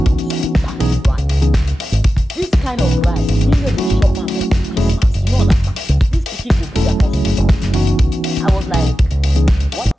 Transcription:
<<
  \new Staff \with { instrumentName = "Tine electric piano" } { \time 4/4 \key fis \dorian \tempo 4 = 121 <e b cis' dis' fis'>4. <e b cis' dis' gis'>16 r4 <e b cis' dis' gis'>16 r4 | r4. <e b cis' dis' b'>8 <e b cis' dis' gis'>4. <fis a cis' e' fis'>8~ | <fis a cis' e' fis'>4. <fis a cis' e' gis'>16 r4 <fis a cis' e' gis'>16 r4 | r4. <fis a cis' e' a'>8 <fis a cis' e' gis'>4. <e b cis' dis' fis'>8~ |
<e b cis' dis' fis'>4. <e b cis' dis' gis'>16 r4 <e b cis' dis' gis'>16 r4 | }
  \new Staff \with { instrumentName = "Fingered electric bass" } { \clef bass \time 4/4 \key fis \dorian cis,16 r8. cis,16 r16 b,,16 r16 cis,16 cis,4 r8 gis,,16 | r4 cis,16 r16 b,,16 r8 gis,,16 gis,,4 r16 gis,,16 | fis,,16 r8. fis,,16 r16 e,,16 r16 fis,,16 fis,,4 r8 cis,16 | r4 fis,,16 r16 e,,16 r8 cis,16 fis,,16 fis,,16 r16 fis,,8 r16 |
cis,16 r8. cis,16 r16 b,,16 r16 cis,16 cis,4 r8 gis,,16 | }
  \new DrumStaff \with { instrumentName = "Drums" } \drummode { \time 4/4 <hh bd>16 hh16 hho16 hh16 <hh bd sn>16 hh16 hho16 hh16 <hh bd>16 hh16 hho16 hh16 <hh bd sn>16 hh16 hho16 hh16 | <hh bd>16 <hh bd>16 hho16 hh16 <hh bd sn>16 hh16 hho16 hh16 <hh bd>16 hho16 hho16 hh16 <hh bd sn>16 <hh sn>16 hho16 hh16 | <hh bd>16 hh16 hho16 hh16 <hh bd sn>16 hh16 hho16 hh16 <hh bd>16 hh16 hho16 hh16 <hh bd sn>16 hh16 hho16 hh16 | <hh bd>16 <hh bd>16 hho16 hh16 <hh bd sn>16 hh16 hho16 hh16 <hh bd>16 hho16 hho16 hh16 <hh bd sn>16 <hh sn>16 hho16 hh16 |
<hh bd>16 hh16 hho16 hh16 <hh bd sn>16 hh16 hho16 hh16 <hh bd>16 hh16 hho16 hh16 <hh bd sn>16 hh16 hho16 hh16 | }
>>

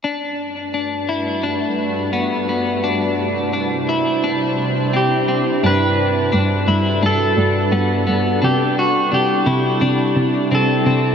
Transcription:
<<
  \new Staff \with { instrumentName = "Clean electric guitar" } { \time 4/4 \key g \lydian \tempo 4 = 86 r1 | r2. g'4 | b'2 a'2 | g'8 fis'8 g'2 a'4 | }
  \new Staff \with { instrumentName = "Ambient pad" } { \time 4/4 \key g \lydian << { <g, a fis' b'>1 | <c d' e' c''>1 | <g fis' a' b'>1 | <c g e'>1 | } \\ { g1~ | g1 | d'1 | c'1 | } >> }
  \new Staff \with { instrumentName = "Clean electric guitar" } { \time 4/4 \key g \lydian d'4 d'8 e'8 d'4 b8 b8 | d'4 d'8 e'8 d'4 c'8 c'8 | d'4 d'8 e'8 d'4 b8 b8 | d'4 d'8 e'8 d'4 c'8 c'8 | }
  \new Staff \with { instrumentName = "Cello" } { \clef bass \time 4/4 \key g \lydian r1 | r1 | g,4 g,8 g,8 g,8 g,8 g,8 g,8 | c4 c8 c8 c8 c8 c8 c8 | }
>>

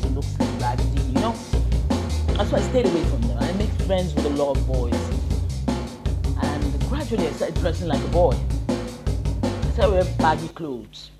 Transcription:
<<
  \new Staff \with { instrumentName = "Picked electric bass" } { \clef bass \time 4/4 \key bes \major \tempo 4 = 160 g,,8 g,,4 bes,,8 bes,,8 g,,4 r8 | bes,,8. d,16 f,8 ees,8 f,8 c,4 r8 | bes,,8 bes,,4 f,8 f,8 d,4 r8 | bes,,8. ees,16 f,8 ees,8 f,8 c,4 r8 |
f,,8 f,,4 c,8 c,8 a,,4 r8 | f,,8. bes,,16 c,8 bes,,8 c,8 a,,4 r8 | g,,8 g,,4 d,8 d,8 bes,,4 r8 | }
  \new DrumStaff \with { instrumentName = "Drums" } \drummode { \time 4/4 <hh bd>8 hh8 <hh sn>8 hh8 <hh bd>8 <hh bd>8 <hh sn>8 hho8 | <hh bd>8 <hh bd>8 <hh sn>8 hh8 <bd sn>16 sn8 sn16 r8 sn16 sn16 | <hh bd>8 <hh bd>8 <hh sn>8 <hh bd>8 <hh bd>8 hh8 <hh sn>8 hh8 | <hh bd>8 <hh bd>8 <hh sn>8 <hh bd>8 <hh bd>8 hh8 <hh sn>8 hh8 |
<hh bd>8 <hh bd>8 <hh sn>8 <hh bd>8 <hh bd>8 hh8 <hh sn>8 hh8 | <hh bd>8 hh8 <hh sn>8 <hh bd>8 <hh bd>8 <hh bd>8 <hh sn>8 hh8 | <hh bd>8 <hh bd>8 <hh sn>8 <hh bd>8 <hh bd>8 hh8 <hh sn>8 hh8 | }
>>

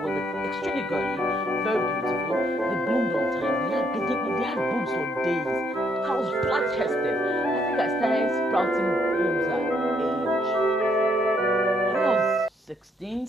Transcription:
<<
  \new Staff \with { instrumentName = "Flute" } { \time 2/4 \key g \major \tempo 4 = 106 g''8 g''8 g''8 g''8 | \key c \major g''8 g''8 g''8 g''8 | f''8 f''8 f''8 f''8 | f''8 f''8 g''8 g''8 |
g''8 g''8 g''8 g''8 | e''4 c''4 | d''4 e''8 d''8 | e''4 d''4 |
c''2 | \key g \major e''2 | d''4 c''8 r8 | }
  \new Staff \with { instrumentName = "Oboe" } { \time 2/4 \key g \major b'8 b'8 b'8 b'8 | \key c \major d''8 d''8 d''8 d''8 | c''8 c''8 c''8 c''8 | d''8 d''8 d''8 d''8 |
c''8 c''8 c''8 c''8 | e''4 f''4 | g''4 a''8 g''8~ | g''4 f''4 |
g''4 e''4 | \key g \major e''4 d''4~ | d''4 c''8 r8 | }
  \new Staff \with { instrumentName = "Clarinet" } { \time 2/4 \key g \major d'8 d'8 d'8 d'8 | \key c \major d'8 d'8 d'8 d'8 | f'8 f'8 f'8 f'8 | d'8 d'8 d'8 d'8 |
e'8 e'8 e'8 e'8 | e'8 g'8 a'8 b'16 a'16~ | a'8 g'16 e'16 d'4 | c'16 d'16 e'8 f'8. f'16~ |
f'8 e'16 d'16 c'4 | \key g \major e'8 g'8 a'8. a'16 | b'8 d''8 e''8. e''16 | }
  \new Staff \with { instrumentName = "French horn" } { \time 2/4 \key g \major g8 g8 g8 g8 | \key c \major g8 g8 g8 g8 | c'8 c'8 c'8 c'8 | c'8 c'8 b8 b8 |
c'8 c'8 c'8 c'8 | g4 a4 | d'2 | c'4 b4 |
b2 | \key g \major a2 | g4 g8 r8 | }
  \new Staff \with { instrumentName = "Bassoon" } { \clef bass \time 2/4 \key g \major g,8 g,8 g,8 g,8 | \key c \major b,8 b,8 b,8 b,8 | a,8 a,8 a,8 a,8 | a,8 a,8 g,8 g,8 |
c8 c8 c8 c8 | c2 | b,2 | c4 d,4 |
e,2 | \key g \major c2 | b,4 c8 r8 | }
>>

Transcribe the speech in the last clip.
were the extremely girly, very beautiful. They bloomed on time. They had, they, they had boobs for days. I was flat chested. I think I started sprouting boobs at age. I think I was 16,